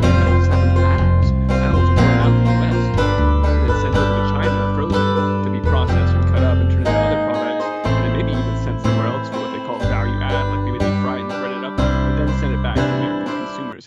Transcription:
X:1
M:4/4
L:1/8
Q:1/4=122
K:Gmix
V:1 name="Steel-string acoustic guitar"
[F,G,CFc] [CFc] [G,CFc] [CFc]3 [G,CFc] [CFc] | [_B,,D,_B,CFc] [B,CFc] [B,CFc] [B,CFc] [G,DA=B]2 [G,DAB] [DAB] | [G,DAB]2 [G,DAB]2 [G,DAB] [DAB]2 [DAB] | [F,G,CGA]2 [G,CGA]2 [_A,_B,_E_Ac]2 [B,EAc] [EAc] |
[A,,E,A,CEc]2 [A,CEc]2 [A,,E,A,CEc]2 [A,CEc]2 | [G,DGB]2 [G,DGB]2 [G,DGB]2 [G,DGB]2 | [C,E,G,DEc]2 [G,DEc]2 [C,E,G,DEc]2 [G,DEc]2 |]
V:2 name="Fingered electric bass" clef=bass
F,,, F,,,3 F,,, C,,2 F,,, | _B,,, B,,,3 G,,, D,,2 G,,, | G,,,4 G,,3 E,,, | F,,,4 _A,,, z3 |
A,,,4 A,, z3 | G,,,4 G,, z3 | C,,4 C, z3 |]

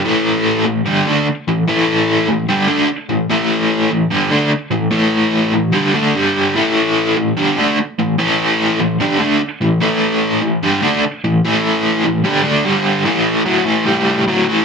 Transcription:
X:1
M:4/4
L:1/8
Q:1/4=147
K:Gmix
V:1 name="Overdriven electric guitar" clef=bass
[A,,E,A,]3 [A,,E,] [G,,D,G,] [D,A,D] z [A,,E,] | [A,,E,A,]3 [A,,E,] [G,,D,G,] [D,A,D] z [A,,E,] | [A,,E,A,]3 [A,,E,] [G,,D,G,] [D,A,D] z [A,,E,] | [A,,E,A,]3 [A,,E,] [G,,D,G,] [D,A,D] [G,,D,G,]2 |
[A,,E,A,]3 [A,,E,] [G,,D,G,] [D,A,D] z [A,,E,] | [A,,E,A,]3 [A,,E,] [G,,D,G,] [D,A,D] z [A,,E,] | [A,,E,A,]3 [A,,E,] [G,,D,G,] [D,A,D] z [A,,E,] | [A,,E,A,]3 [A,,E,] [G,,D,G,] [D,A,D] [G,,D,G,]2 |
[A,,E,]2 [A,,^F,] [A,,E,] [A,,G,]2 [A,,F,] [A,,E,] |]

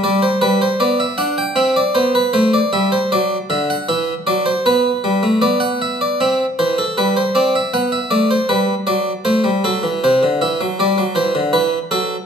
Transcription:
X:1
M:4/4
L:1/16
Q:1/4=78
K:C
V:1 name="Harpsichord"
d c B c d e ^f g e d c B c d e c | d2 e ^f e2 d c B4 d f e d | e2 c A B c d e ^f e d c B2 d2 | c2 A2 c2 e2 d2 c2 B2 A2 |]
V:2 name="Harpsichord" clef=bass
G,2 G,2 B,2 D2 C2 B,2 A,2 G,2 | ^F,2 D,2 E,2 F,2 B,2 G, A, B,4 | C2 E,2 G,2 C2 B,2 A,2 G,2 ^F,2 | A, G, ^F, E, C, D, E, F, G, F, E, D, E,2 F,2 |]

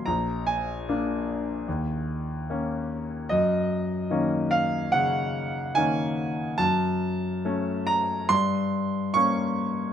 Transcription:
X:1
M:4/4
L:1/8
Q:1/4=73
K:Ebdor
V:1 name="Grand piano"
b a6 z | e3 f g2 a2 | =a3 b c'2 d'2 |]
V:2 name="Grand piano"
B,,,2 [B,=D]2 E,,2 [B,_D]2 | G,,2 [E,B,D]2 D,2 [E,B,D]2 | G,,2 [=A,D]2 =G,,2 [B,D]2 |]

